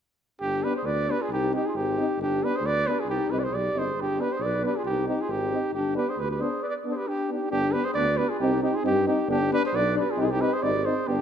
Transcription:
0.40 G1 D4 G4
0.64 B3 D4 G4 B4
0.76 G#4 C5
0.83 D2 B4 D5
1.08 B3 D4 G4 B4
1.20 F4 G#4
1.29 C2 D#4 G4
1.51 C4 D#4 G4
1.66 F4 G#4
1.74 G#1 D#4 G4
1.98 C4 D#4
2.17 G1
2.22 D4 G4
2.43 B3 D4 G4 B4
2.55 G#4 C5
2.61 D2
2.66 B4 D5
2.86 B3 D4 B4
2.90 G4
3.00 F4 G#4
3.06 C2 D#4 G4
3.28 C2 C4 D#4 B4
3.33 G4
3.38 B4 D5
3.44 G#4 C5
3.51 B1 D5
3.57 G4
3.73 G1 C4 D#4
3.78 G#4 C5
3.96 G1
4.01 D4 G4
4.19 B3 D4 G4 B4
4.32 C5
4.37 B1 G#4
4.42 B4 D5
4.63 B3 D4 B4
4.67 G4
4.76 F4 G#4
4.84 C2 G4
4.89 D#4
5.07 C4 D#4 G4
5.21 F4 G#4
5.28 G#1 G4
5.33 D#4
5.51 C4 D#4
5.73 G1 D4 G4
5.95 B3 D4 G4 B4
6.09 G#4 C5
6.17 D2 B4
6.22 G4
6.31 G4 B4
6.40 B3 D4 G#4 C5
6.63 G#4 B4 D5
6.68 B4 D5
6.85 B3 D4
6.91 G#4 C5
6.96 G4 B4
7.07 D4 G4
7.29 B3 D4 D#4 G4
7.50 G1 B3 D4 G4
7.73 B3 D4 G4 B4
7.85 G#4 C5
7.94 D2 B3 D4 B4 D5
8.17 B3 D4 G4 B4
8.29 F4 G#4
8.40 C2 C4 D#4 G4
8.61 C4 D#4 G4
8.74 F4 G#4
8.82 G2 C4 D#4 G4
9.06 C4 D#4 G4
9.28 G1 B3 D4 G4
9.51 B3 D4 G4 B4
9.66 G#4 C5
9.72 B1 B3 D4 B4 D5
9.94 B3 D4
9.98 G4 B4
10.11 F4 G#4
10.17 C2 C4 D#4 G4
10.21 D#4 G#4
10.26 F4
10.31 D#4 G4
10.40 C4 D#4 G4 B4
10.53 G#4 C5
10.62 G#1 C4 D#4 G4 D5
10.85 C4 D#4 G#4 C5
11.07 G1 B3 D4 G4

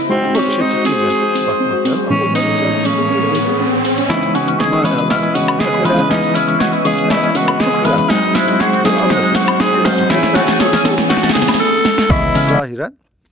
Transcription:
0.09 G#3 C4 D#4 F#4 C5, riser
0.23 F#4
0.35 C4 C#4, open hi-hat
0.48 G#4
0.60 C4 D#4
0.73 C5
0.85 C4 G#4, open hi-hat
0.98 F#4
1.10 C4, open hi-hat
1.23 G#4
1.35 C4, open hi-hat
1.48 C5
1.60 C4
1.73 F#4
1.85 C4, open hi-hat
1.98 G#4
2.09 A2 E3 G#3 B3 C#4 G#4 C#5
2.23 G#4
2.35 C#4 D#4, open hi-hat
2.48 A4
2.60 C#4
2.73 C#5
2.85 C#4, open hi-hat
2.98 G#4
3.10 C#4
3.23 A4
3.35 G#4, open hi-hat
3.48 G#4
3.60 C#4
3.73 G#4
3.85 G#4, open hi-hat
3.98 C#4, open hi-hat
4.09 C#2 E3 G#3 B3 C#4 D#4 E4 B4 D#5, snare, closed hi-hat
4.23 closed hi-hat
4.34 C#3 C#4 F#4, open hi-hat
4.48 C#4, closed hi-hat
4.59 C#2 G#4 C#5, snare, closed hi-hat
4.73 E4, closed hi-hat
4.84 C#3 E3 G#3 B3 B4 C#5 D#5, open hi-hat
4.98 closed hi-hat
5.10 C#2 C#4 E4, snare, open hi-hat
5.23 C#4, closed hi-hat
5.34 C#3 F#4, open hi-hat
5.48 closed hi-hat, high woodblock
5.59 C#2 G#4, snare, closed hi-hat
5.73 E4, closed hi-hat
5.85 C#3 E3 G#3 B3 E4 B4, open hi-hat
5.98 C#3, closed hi-hat
6.09 C#2 E3 G#3 B3 C#4 D#4 D#5, snare, closed hi-hat
6.24 closed hi-hat
6.35 C#3 C#4 E4, open hi-hat
6.47 C#4, closed hi-hat
6.60 C#2 F#4 C#5, snare, closed hi-hat
6.72 E4, closed hi-hat
6.85 C#3 E3 G#3 B3 G#4 C#5 D#5, open hi-hat
6.98 closed hi-hat
7.10 C#2 C#4 E4, snare, closed hi-hat
7.23 C#4, closed hi-hat
7.35 C#3 F#4, open hi-hat
7.48 closed hi-hat, high woodblock
7.60 C#2 G#4, snare, closed hi-hat
7.73 E4, closed hi-hat
7.85 C#3 E3 G#3 B3 E4 B4, open hi-hat
7.98 C#3, closed hi-hat
8.09 G#1 F#3 G#3 C4 D#4 F#4 C5, snare, closed hi-hat
8.23 closed hi-hat
8.35 G#2 G#3 E4, snare, open hi-hat
8.48 G#3, closed hi-hat
8.60 G#1 F#4 G#4, snare, closed hi-hat
8.73 C4, closed hi-hat
8.84 G#2 F#3 G#3 C4 D#4 G#4, snare, open hi-hat
8.98 closed hi-hat
9.10 G#1 G#3 D#4, snare, open hi-hat
9.23 G#3, closed hi-hat
9.35 G#2 F#4, snare, open hi-hat
9.48 closed hi-hat, high woodblock
9.60 G#1 G#4, snare, closed hi-hat
9.73 C4, closed hi-hat
9.85 G#2 D#3 F#3 G#3 C4 F#4 C5, snare, open hi-hat
9.98 G#2, closed hi-hat
10.09 A1 E3 A3 C#4 E4 G#4 C#5 G#5, snare, closed hi-hat
10.23 snare, closed hi-hat
10.35 A2 A3 F#4, snare, open hi-hat
10.48 A3, snare, closed hi-hat
10.60 A1 G#4 A4, snare, closed hi-hat
10.73 C#4, snare, closed hi-hat
10.83 A2 E3 B3 C#4 A4, snare, open hi-hat
10.98 snare, closed hi-hat
11.09 A1 A3 F#4, snare, closed hi-hat
11.17 snare
11.22 A3, snare, closed hi-hat
11.29 snare
11.34 A2 G#4, snare, open hi-hat
11.42 snare
11.48 snare, closed hi-hat, high woodblock
11.54 snare
11.60 A4
11.85 snare
11.98 snare
12.09 C#2 E3 G#3 B3 C#4 E4 B4 D#5, kick, closed hi-hat, shaker
12.23 closed hi-hat, shaker
12.34 C#3 C#4, open hi-hat, shaker
12.48 C#4, closed hi-hat, shaker

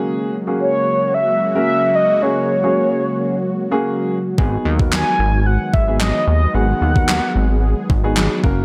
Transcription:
Already playing: C#3 F#3 G#3 A#3 C#4 F#4 G#4
0.47 A#3 C#4 F#4 G#4
0.60 C#5
1.14 E5
1.55 A#3 C#4 F#4 A#4 E5
1.95 D#5
2.22 A#3 C#4 F#4 G#4 C#5
2.63 A#3 C#4 F#4 G#4
3.71 A#3 C#4 F#4 G#4
4.38 G#1 D#3 G#3 B3 D#4 F#4 G#4, kick
4.65 D#2
4.79 B3 D#4 F#4 A#4, kick
4.92 G#5, snare, clap
5.19 G#1
5.46 F#5
5.73 G#1 E5, kick
5.87 B3 D#4 F#4 G#4
6.00 D#5, snare, clap
6.27 D#2 D#5
6.54 G#1 B3 D#4 F#4 G#4 F#5
6.82 D#2
6.96 B3 D#4 F#4 A#4, kick
7.09 snare, clap
7.36 G#1
7.90 G#1, kick
8.04 B3 D#4 F#4 G#4
8.17 snare, clap
8.43 F#1 A#2 C#3 A#3 C#4 F#4 A#4, kick

